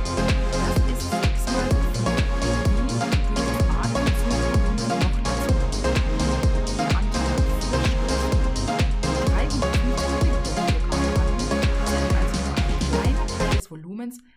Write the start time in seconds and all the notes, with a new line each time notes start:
Already playing: C3 F3 G#3 F4
0.05 F2, open hi-hat, tambourine
0.17 F1 F3 G#3 C4 G#4 C5, closed hi-hat, tambourine
0.29 F1, kick, clap, closed hi-hat, tambourine
0.53 F1 F3 G#3 C4 G#4 C5, open hi-hat, tambourine
0.64 closed hi-hat, tambourine
0.76 F1 F3 C4 G#4 C5, kick, closed hi-hat, tambourine
0.88 closed hi-hat
1.00 F2, open hi-hat, tambourine
1.12 F3 G#3 C4 G#4 F5, closed hi-hat, tambourine
1.23 F1, kick, clap, closed hi-hat, tambourine
1.35 closed hi-hat
1.47 F1 F3 G#3 C4 G#4 C5, open hi-hat, tambourine
1.59 closed hi-hat, tambourine
1.71 A#1 C#3 F3 G#3 A#3 C#4 F4 C#5, kick, closed hi-hat, tambourine
1.83 closed hi-hat
1.94 A#2, open hi-hat, tambourine
2.06 A#1 F3 A#3 C#4 G#4 C#5, closed hi-hat, tambourine
2.18 A#1, kick, clap, closed hi-hat, tambourine
2.42 A#1 F3 A#3 C#4 G#4 C#5, open hi-hat, tambourine
2.53 closed hi-hat, tambourine
2.65 A#1 F3 A#3 C#4 G#4 C#5, kick, closed hi-hat, tambourine
2.77 closed hi-hat
2.89 A#2, open hi-hat, tambourine
3.01 F3 A#3 C#4 G#4 F5, closed hi-hat, tambourine
3.12 A#1, kick, clap, closed hi-hat, tambourine
3.24 closed hi-hat
3.36 A#1 F3 A#3 C#4 G#4 C#5, open hi-hat, tambourine
3.48 closed hi-hat, tambourine
3.60 A#1 F3 A#3 C#4 G#4 C#5, kick, closed hi-hat, tambourine
3.72 closed hi-hat
3.83 A#2, open hi-hat, tambourine
3.95 A#1 F3 A#3 C#4 G#4 C#5, closed hi-hat, tambourine
4.07 A#1, kick, clap, closed hi-hat, tambourine
4.19 closed hi-hat
4.30 A#1 F3 A#3 C#4 G#4 C#5, open hi-hat, tambourine
4.42 closed hi-hat, tambourine
4.54 A#1 F3 A#3 C#4 G#4 C#5, kick, closed hi-hat, tambourine
4.66 closed hi-hat
4.78 A#2, open hi-hat, tambourine
4.90 F3 A#3 C#4 G#4 F5, closed hi-hat, tambourine
5.01 A#1, kick, clap, closed hi-hat, tambourine
5.13 closed hi-hat
5.25 A#1 F3 A#3 C#4 G#4 C#5, open hi-hat, tambourine
5.37 closed hi-hat, tambourine
5.49 C2 C3 D#3 A#3 C4 D#4 G#4 C5, kick, closed hi-hat, ride, tambourine
5.60 closed hi-hat
5.72 G1, open hi-hat, ride, tambourine
5.84 C2 D#3 A#3 C4 G#4 C5, closed hi-hat, tambourine
5.96 C2, kick, clap, closed hi-hat, ride, tambourine
6.20 C2 D#3 A#3 C4 G#4 C5, open hi-hat, ride, tambourine
6.31 closed hi-hat, tambourine
6.43 C2 D#3 A#3 C4 G#4 C5, kick, closed hi-hat, ride, tambourine
6.55 closed hi-hat
6.67 G1, open hi-hat, ride, tambourine
6.79 D#3 A#3 C4 G#4 F5, closed hi-hat, tambourine
6.90 C2, kick, clap, closed hi-hat, ride, tambourine
7.02 closed hi-hat
7.14 C2 D#3 A#3 C4 G#4 C5, open hi-hat, ride, tambourine
7.26 closed hi-hat, tambourine
7.38 C2 D#3 A#3 C4 G#4 C5, kick, closed hi-hat, ride, tambourine
7.49 closed hi-hat
7.61 G1, open hi-hat, ride, tambourine
7.73 C2 D#3 A#3 C4 G#4 C5, closed hi-hat, tambourine
7.85 C2, kick, clap, closed hi-hat, ride, tambourine
8.08 C2 D#3 A#3 C4 G#4 C5, open hi-hat, ride, tambourine
8.20 closed hi-hat, tambourine
8.32 C2 D#3 A#3 C4 G#4 C5, kick, closed hi-hat, ride, tambourine
8.44 closed hi-hat
8.56 G1, open hi-hat, ride, tambourine
8.68 D#3 A#3 C4 G#4 F5, closed hi-hat, tambourine
8.79 C2, kick, clap, closed hi-hat, ride, tambourine
8.91 closed hi-hat
9.03 C2 D#3 A#3 C4 G#4 C5, open hi-hat, ride, tambourine
9.15 closed hi-hat, tambourine
9.27 C#2 C#3 F3 G#3 C#4 F4 G#4 C#5, kick, closed hi-hat, ride, tambourine
9.38 closed hi-hat
9.50 G#1, open hi-hat, ride, tambourine
9.62 C#2 F3 G#3 C#4 G#4 C#5, closed hi-hat, tambourine
9.74 C#2, kick, clap, closed hi-hat, ride, tambourine
9.97 C#2 F3 G#3 C#4 G#4 C#5, open hi-hat, ride, tambourine
10.09 closed hi-hat, tambourine
10.21 C#2 F3 G#3 C#4 C#5, kick, closed hi-hat, ride, tambourine
10.33 closed hi-hat
10.45 G#1, open hi-hat, ride, tambourine
10.56 F3 G#3 C#4 G#4 F5, closed hi-hat, tambourine
10.68 C#2, kick, clap, closed hi-hat, ride, tambourine
10.80 closed hi-hat
10.92 C#2 F3 G#3 C#4 G#4 C#5, open hi-hat, ride, tambourine
11.04 closed hi-hat, tambourine
11.16 C#2 F3 G#3 C#4 G#4 C#5, kick, closed hi-hat, ride, tambourine, noise sweep
11.27 closed hi-hat
11.39 G#1, open hi-hat, ride, tambourine
11.51 C#2 F3 G#3 C#4 G#4 C#5, closed hi-hat, tambourine
11.63 C#2, kick, clap, closed hi-hat, ride, tambourine
11.75 closed hi-hat
11.86 C#2 F3 G#3 C#4 G#4 C#5, open hi-hat, ride, tambourine
11.98 closed hi-hat, tambourine
12.10 G#1 C#4 G#4 C#5, kick, closed hi-hat, ride, tambourine
12.22 closed hi-hat
12.34 C#2, snare, open hi-hat, ride, tambourine
12.45 closed hi-hat, tambourine
12.57 C#2 F3 G#3 C#4 G#4 F5, kick, snare, clap, closed hi-hat, ride, tambourine
12.69 snare, closed hi-hat
12.81 C#2, snare, open hi-hat, ride, tambourine
12.93 F3 G#3 C#4 G#4 A#4, snare, closed hi-hat, tambourine
13.05 F1 C3 F3 G#3 C4 F4 G#4 C5, kick, closed hi-hat, ride, tambourine
13.16 closed hi-hat
13.28 F2, open hi-hat, ride, tambourine
13.40 F1 F3 G#3 C4 G#4 C5, closed hi-hat, tambourine
13.52 F1, kick, clap, closed hi-hat, ride, tambourine